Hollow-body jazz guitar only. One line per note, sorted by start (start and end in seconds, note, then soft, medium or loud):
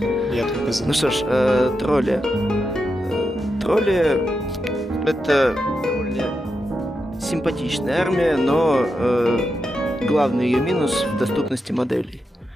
0.02 0.40 A#4 medium
0.43 0.54 G#4 medium
0.54 0.79 A#4 medium
1.07 1.44 A4 medium
1.48 1.56 G#4 medium
1.57 1.80 A4 medium
2.24 2.47 A#4 medium
2.50 2.72 G#4 medium
2.75 3.08 F#4 medium
3.11 3.25 A#4 medium
3.77 4.00 B4 medium
4.04 4.26 A#4 medium
4.27 4.60 G#4 medium
4.64 4.78 B4 medium
5.30 5.53 D5 loud
5.56 5.79 C5 medium
5.84 6.16 B4 medium
6.19 6.28 D#5 medium
7.98 8.12 F4 medium
8.13 8.36 F#4 medium
8.37 8.47 A#4 medium
8.48 8.71 G#4 medium
8.74 8.88 F#4 medium
9.26 9.38 A#4 medium
9.38 9.62 B4 medium
9.64 9.74 D#5 medium
9.75 9.99 C#5 medium
10.01 10.16 B4 medium
10.54 10.68 G#4 medium
10.69 10.92 A#4 medium
10.92 11.03 C#5 medium
11.04 11.27 C5 medium
11.29 11.38 A#4 medium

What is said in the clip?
Я только за. Ну что ж, э, тролли. Э, тролли это довольно симпатичная армия, но э, главный ее минус в доступности моделей.